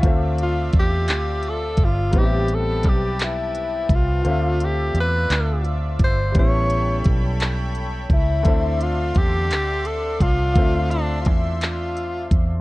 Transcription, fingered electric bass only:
X:1
M:6/8
L:1/8
Q:3/8=57
K:Ddor
V:1 name="Fingered electric bass" clef=bass
D,,2 E,, D,,2 G,,, | A,,,2 B,,,3 C,, | D,,2 E,, D,,2 G,,, | A,,,2 B,,,3 ^C,, |
D,,2 E,, D,,2 C,, | D,,2 E,,3 E,, |]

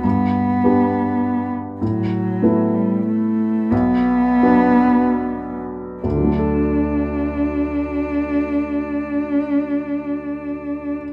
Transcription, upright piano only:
X:1
M:3/4
L:1/8
Q:1/4=78
K:D
V:1 name="Upright piano"
G,,2 [B,DG]4 | A,,2 [A,B,E]4 | B,,,2 [F,B,D]4 | [D,,D,F,A,DA]6- |
[D,,D,F,A,DA]6 |]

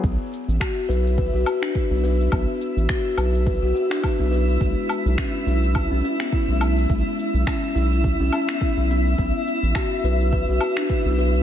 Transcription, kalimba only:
X:1
M:4/4
L:1/16
Q:"Swing 16ths" 1/4=105
K:C#phr
V:1 name="Kalimba"
B, z3 F z B z B F F D B B, B z | B, z3 F z B z B F F D B B, B z | G, z3 C z E z E C C B, E G, E z | G, z3 C z E z E C C B, C E B, z |
B, z3 F z B z B F F D B B, B z |]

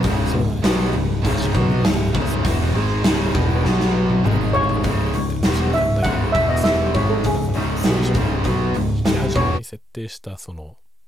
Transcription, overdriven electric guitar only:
X:1
M:4/4
L:1/8
Q:1/4=100
K:C#m
V:1 name="Overdriven electric guitar" clef=bass
[C,,G,,C,] [C,,G,,] [B,,F,B,] [C,,G,,] [C,,G,,C,] [B,,F,B,] [C,,G,,] [C,,G,,C,] | [E,,B,,E,] [G,,D,G,] [C,,G,,C,] [E,,B,,E,] [B,,F,B,]2 [G,,D,G,]2 | [C,,G,,C,] [C,,G,,] [E,,B,,E,] [C,,G,,] [C,,G,,C,] [E,,B,,E,]2 [G,,D,G,] | [C,,G,,] [C,,G,,C,] [B,,F,B,] [C,,G,,C,] [B,,F,B,] [C,,G,,] [C,,G,,] [E,,B,,E,] |]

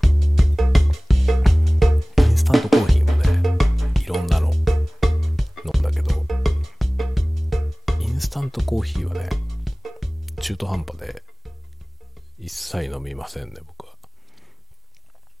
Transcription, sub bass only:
X:1
M:4/4
L:1/16
Q:1/4=84
K:Cdor
V:1 name="Sub bass" clef=bass
D,,3 C,, D,, z C,,2 E,,2 D,, z E,,2 z2 | D,,2 F,,2 A,,,2 z2 E,,2 D,, z E,,2 z2 | D,,3 C,, D,, z C,,2 E,,2 D,, z E,,2 z2 | D,,2 F,,2 A,,,2 z2 E,,2 D,, z E,,2 z2 |
D,,3 C,, D,, z C,,2 E,,2 D,, z E,,2 z2 |]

